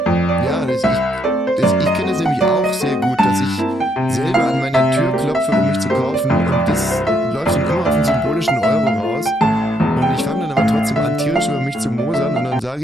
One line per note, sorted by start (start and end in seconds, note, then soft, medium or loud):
0.00 0.22 D5 loud
0.06 0.40 F2 loud
0.29 0.61 D5 medium
0.46 0.67 A3 medium
0.46 0.68 C4 medium
0.46 0.68 A4 medium
0.68 0.85 C5 medium
0.84 1.17 C2 medium
0.84 1.21 E5 loud
1.24 1.45 A3 medium
1.24 1.46 C4 medium
1.24 1.46 A4 medium
1.24 1.47 D5 loud
1.47 1.63 C5 medium
1.63 1.96 F#2 medium
1.63 1.86 D5 loud
1.86 2.17 D#5 loud
2.02 2.23 A3 medium
2.02 2.23 C4 medium
2.02 2.24 F#4 medium
2.25 2.41 F#5 loud
2.41 2.74 F#3 medium
2.41 2.64 D5 loud
2.64 2.95 D#5 medium
2.80 3.01 A3 medium
2.80 3.02 C4 medium
2.80 3.02 F#4 medium
3.02 3.18 F#5 loud
3.19 3.52 G2 medium
3.19 3.68 A5 loud
3.58 3.79 A#3 soft
3.58 3.80 C4 soft
3.58 3.80 E4 medium
3.80 4.24 G5 loud
3.96 4.29 C3 medium
4.34 4.56 A#3 medium
4.34 4.56 C4 medium
4.34 4.56 E4 medium
4.34 4.66 F5 loud
4.74 5.07 C3 medium
4.74 4.97 E5 loud
4.96 5.28 D5 medium
5.13 5.34 A#3 medium
5.13 5.34 C4 medium
5.13 5.35 G4 medium
5.35 5.51 E5 loud
5.52 5.85 G2 medium
5.52 5.89 E5 loud
5.90 6.11 A#3 medium
5.90 6.12 C4 medium
5.90 6.12 G4 medium
5.90 6.13 C5 loud
6.14 6.45 D5 loud
6.30 6.61 F1 medium
6.30 6.61 F2 medium
6.52 6.89 D5 loud
6.68 6.99 C1 medium
6.68 6.99 C2 medium
6.91 7.07 C5 medium
7.07 7.28 A3 medium
7.07 7.29 F4 medium
7.07 7.44 E5 loud
7.45 7.77 F1 medium
7.45 7.77 F2 medium
7.45 7.69 D5 medium
7.69 7.85 C5 medium
7.85 8.18 D2 medium
7.85 8.08 D5 loud
8.08 8.39 E5 loud
8.25 8.46 A3 soft
8.25 8.46 F4 medium
8.48 8.63 F5 loud
8.63 8.96 A2 medium
8.63 8.86 E5 loud
8.87 9.17 F5 medium
9.03 9.24 A3 medium
9.03 9.24 F4 medium
9.26 9.41 G5 medium
9.41 9.72 A1 medium
9.41 9.72 A2 medium
9.41 9.90 A5 loud
9.80 10.11 E1 medium
9.80 10.11 E2 medium
10.02 10.54 G5 loud
10.18 10.40 G3 soft
10.18 10.39 A3 soft
10.18 10.40 C#4 soft
10.57 10.88 A1 medium
10.57 10.88 A2 medium
10.57 10.88 F5 loud
10.96 11.29 D3 medium
10.96 11.19 E5 medium
11.19 11.35 D5 medium
11.35 11.57 F3 soft
11.35 11.57 A3 soft
11.35 11.58 D4 medium
11.35 11.85 F5 medium
11.75 12.08 A2 medium
11.98 12.14 D5 medium
12.14 12.35 F3 soft
12.14 12.36 A3 soft
12.14 12.36 D4 medium
12.14 12.37 E5 medium
12.36 12.52 F5 medium
12.52 12.59 C3 medium
12.52 12.59 G5 medium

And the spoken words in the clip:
Ja, das, ich, das, ich kenne es nämlich auch sehr gut, dass ich selber an meiner Tür klopfe, um mich zu kaufen und das läuft dann immer auf einen symbolischen Euro raus. Und ich fange dann aber trotzdem an, tierisch über mich zu mosern und dann sage